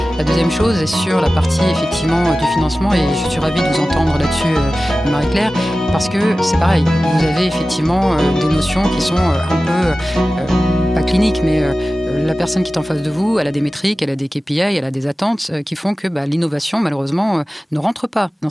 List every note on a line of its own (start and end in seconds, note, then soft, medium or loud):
0.00 0.40 B1 medium
0.00 0.57 B2 loud
0.00 0.40 F#4 medium
0.00 0.10 A#4 medium
0.00 0.11 A#4 medium
0.00 0.26 B4 soft
0.10 0.76 B3 medium
0.10 0.26 B4 medium
0.10 0.27 B4 medium
0.27 0.58 F#3 medium
0.27 0.36 B3 medium
0.27 0.59 B3 medium
0.27 0.59 D#4 medium
0.27 0.36 F#4 medium
0.27 0.60 F#4 medium
0.27 1.58 B4 medium
0.27 0.43 C#5 medium
0.27 0.37 D#5 medium
0.27 0.37 B5 medium
0.43 0.89 D#4 medium
0.43 0.90 D#5 medium
0.60 1.06 F#2 medium
0.60 0.92 G#2 medium
0.60 1.06 F#4 medium
0.77 1.43 B3 medium
0.92 1.24 F#2 medium
0.92 1.02 B3 medium
0.92 1.26 D#4 medium
0.92 1.02 F#4 loud
0.92 1.02 D#5 medium
0.92 1.02 B5 loud
1.09 1.26 F#4 medium
1.09 1.25 A#4 medium
1.26 1.89 E2 medium
1.26 1.72 E2 medium
1.26 1.73 G#4 medium
1.26 1.42 B4 medium
1.43 2.08 B3 medium
1.43 1.59 C5 medium
1.43 1.58 C5 medium
1.58 1.75 E3 medium
1.58 1.75 G#3 medium
1.58 1.68 B3 medium
1.58 1.76 B3 medium
1.58 1.69 E4 medium
1.58 1.74 E4 medium
1.58 2.99 B4 medium
1.58 1.69 B4 medium
1.58 1.75 C#5 medium
1.58 1.69 G#5 medium
1.75 1.92 B3 soft
1.75 1.91 E4 medium
1.75 2.22 E4 medium
1.75 1.92 D#5 loud
1.75 1.91 D#5 medium
1.92 2.38 B1 medium
1.92 2.24 G#2 medium
1.92 2.38 G#4 medium
1.92 2.08 E5 medium
2.08 2.91 B3 medium
2.08 2.24 F#5 medium
2.25 2.56 A#2 medium
2.25 2.34 B3 medium
2.25 2.58 E4 medium
2.25 2.35 E4 medium
2.25 2.35 B4 loud
2.25 2.41 G#5 medium
2.25 2.42 G#5 medium
2.25 2.35 G#5 loud
2.42 2.57 G#4 medium
2.42 2.58 A#5 medium
2.58 3.04 B1 medium
2.58 3.21 B2 medium
2.58 3.05 F#4 medium
2.75 3.21 D#4 medium
2.90 3.22 F#3 medium
2.90 3.22 B3 medium
2.90 3.00 B3 medium
2.90 3.24 B3 medium
2.90 3.23 D#4 medium
2.90 3.01 F#4 medium
2.90 3.23 F#4 medium
2.90 3.08 C#5 medium
2.90 3.07 C#5 medium
2.90 3.01 D#5 medium
2.90 3.01 B5 medium
3.08 3.24 F#4 medium
3.08 3.24 A#4 medium
3.08 3.23 A#4 medium
3.24 3.70 F#1 medium
3.24 3.87 F#2 medium
3.24 3.57 B3 medium
3.24 3.40 B4 medium
3.24 3.41 B4 medium
3.41 3.87 F#4 medium
3.41 3.57 D#5 medium
3.41 3.56 D#5 medium
3.57 3.73 F#3 medium
3.57 3.66 B3 medium
3.57 4.23 B3 medium
3.57 3.74 B3 medium
3.57 3.74 C#4 loud
3.57 3.67 F#4 medium
3.57 3.72 F#4 loud
3.57 3.67 C#5 medium
3.57 3.73 F#5 medium
3.57 3.67 F#5 loud
3.57 3.74 F#5 medium
3.73 3.90 C#4 soft
3.73 3.89 F#4 medium
3.73 4.40 B4 medium
3.73 3.89 B5 medium
3.73 3.89 B5 loud
3.90 4.36 E1 medium
3.90 4.53 E2 medium
3.90 4.37 E4 medium
3.90 4.06 G#5 medium
4.07 4.53 G#4 medium
4.07 4.22 F#5 medium
4.07 4.23 F#5 medium
4.22 4.39 E3 medium
4.22 4.39 G#3 medium
4.22 4.32 B3 medium
4.22 4.72 B3 medium
4.22 4.40 B3 medium
4.22 4.33 E4 medium
4.22 4.38 E4 medium
4.22 4.33 B4 medium
4.22 4.39 E5 medium
4.22 4.40 E5 medium
4.22 4.33 G#5 loud
4.39 4.56 B3 soft
4.39 4.55 E4 medium
4.39 4.88 B4 medium
4.39 4.55 D#5 medium
4.39 4.56 D#5 medium
4.55 5.02 B1 medium
4.55 4.88 G#2 medium
4.55 5.03 G#4 medium
4.55 4.72 E5 medium
4.73 6.05 B3 medium
4.73 4.88 F#5 medium
4.73 4.89 F#5 loud
4.88 5.20 A#2 medium
4.88 4.98 B3 medium
4.88 4.98 E4 medium
4.88 5.55 B4 medium
4.88 4.98 B4 medium
4.88 5.05 D#5 medium
4.88 5.06 D#5 medium
4.88 4.99 G#5 medium
5.06 5.22 E4 medium
5.06 5.21 B4 medium
5.06 5.22 B4 medium
5.22 5.68 B1 medium
5.22 5.85 B2 loud
5.22 5.69 F#4 medium
5.22 5.38 A#4 medium
5.22 5.39 A#4 medium
5.38 5.54 B4 medium
5.38 5.55 B4 medium
5.54 5.86 F#3 medium
5.54 5.64 B3 medium
5.54 5.87 B3 medium
5.54 5.87 D#4 medium
5.54 5.64 F#4 medium
5.54 5.87 F#4 loud
5.54 6.86 B4 medium
5.54 5.71 C#5 medium
5.54 5.72 C#5 medium
5.54 5.64 D#5 medium
5.54 5.64 B5 loud
5.72 6.18 D#4 medium
5.72 6.18 D#5 medium
5.88 6.34 F#2 medium
5.88 6.19 G#2 medium
5.88 6.35 F#4 medium
6.05 6.70 B3 medium
6.20 6.52 F#2 loud
6.20 6.30 B3 loud
6.20 6.54 D#4 medium
6.20 6.30 F#4 medium
6.20 6.30 D#5 loud
6.20 6.31 B5 loud
6.38 6.54 F#4 medium
6.38 6.54 A#4 medium
6.38 6.53 A#4 medium
6.53 7.16 E2 medium
6.53 7.00 E2 loud
6.53 7.00 G#4 medium
6.53 6.70 G#5 medium
6.71 7.17 B3 medium
6.71 6.86 B4 medium
6.85 7.17 E3 medium
6.85 7.18 G#3 medium
6.85 6.96 B3 medium
6.85 7.18 B3 medium
6.85 6.96 E4 medium
6.85 7.19 E4 loud
6.85 7.20 B4 medium
6.85 6.96 B4 medium
6.85 7.03 E5 medium
6.85 6.96 G#5 medium
7.03 7.20 E4 medium
7.03 7.19 G#5 loud
7.03 7.19 G#5 medium
7.19 7.65 B1 medium
7.19 7.82 B2 medium
7.19 7.66 F#4 medium
7.19 7.36 F#5 medium
7.19 7.35 F#5 medium
7.36 7.82 B3 medium
7.36 7.46 D#5 medium
7.36 7.51 D#5 medium
7.52 7.68 F#3 medium
7.52 7.62 B3 medium
7.52 7.69 B3 medium
7.52 7.69 D#4 medium
7.52 7.62 F#4 medium
7.52 7.68 F#4 loud
7.52 7.85 B4 medium
7.52 7.62 D#5 medium
7.52 7.62 B5 loud
7.69 7.85 D#4 medium
7.69 7.86 D#4 soft
7.69 7.85 F#4 medium
7.85 8.31 B1 medium
7.85 8.48 B2 medium
8.02 8.18 A#4 medium
8.18 8.34 F#3 medium
8.18 8.28 B3 medium
8.18 8.26 B3 medium
8.18 8.35 B3 medium
8.18 8.26 D#4 medium
8.18 8.35 D#4 medium
8.18 8.28 F#4 medium
8.18 8.26 F#4 medium
8.18 8.33 F#4 medium
8.18 8.35 B4 medium
8.18 8.34 B4 medium
8.18 8.28 D#5 medium
8.18 8.28 B5 loud
8.34 8.51 D#4 soft
8.34 8.50 F#4 medium
8.34 8.51 D5 medium
8.51 8.97 F#1 medium
8.51 9.14 F#2 medium
8.51 8.67 D#5 medium
8.69 8.84 F#4 medium
8.84 9.00 F#3 medium
8.84 8.93 B3 medium
8.84 9.01 B3 medium
8.84 8.92 B3 medium
8.84 9.01 D#4 medium
8.84 8.92 D#4 medium
8.84 8.93 F#4 medium
8.84 8.92 F#4 medium
8.84 8.99 F#4 loud
8.84 9.00 B4 medium
8.84 8.94 D#5 loud
8.84 8.94 B5 loud
9.00 9.17 D#4 soft
9.00 9.16 F#4 medium
9.00 9.17 D#5 medium
9.00 9.16 D#5 medium
9.16 9.63 E2 loud
9.16 9.80 E2 medium
9.16 9.33 E5 medium
9.34 9.49 D#5 medium
9.34 9.50 D#5 medium
9.49 9.66 E3 medium
9.49 9.66 G#3 medium
9.49 9.59 B3 medium
9.49 9.66 B3 medium
9.49 9.58 B3 medium
9.49 9.59 E4 medium
9.49 9.58 E4 medium
9.49 9.65 E4 medium
9.49 9.58 G#4 medium
9.49 9.60 B4 medium
9.49 9.66 E5 medium
9.49 9.60 G#5 loud
9.66 9.83 B3 soft
9.66 9.82 E4 medium
9.66 9.82 G#5 loud
9.82 10.29 B1 medium
9.82 10.45 B2 medium
9.82 9.99 F#5 medium
9.99 10.09 D#5 medium
9.99 10.15 D#5 medium
10.14 10.31 F#3 medium
10.14 10.31 B3 medium
10.14 10.25 B3 medium
10.14 10.23 B3 medium
10.14 10.32 D#4 loud
10.14 10.24 D#4 medium
10.14 10.25 F#4 loud
10.14 10.31 F#4 medium
10.14 10.24 F#4 medium
10.14 10.25 D#5 medium
10.14 10.25 B5 loud
10.32 10.49 D#4 soft
10.32 10.48 F#4 medium
10.47 13.69 B1 loud
10.47 13.97 B2 medium
10.47 13.99 F#3 medium
10.47 13.98 B3 medium
10.47 13.69 B3 medium
10.47 13.99 B3 medium
10.47 14.00 D#4 loud
10.47 13.71 D#4 medium
10.47 13.99 F#4 medium
10.47 13.69 D#5 medium
10.47 13.70 D#5 medium
10.47 14.00 D#5 medium
10.47 14.01 B5 medium
10.51 14.01 F#4 loud
10.51 13.73 F#4 medium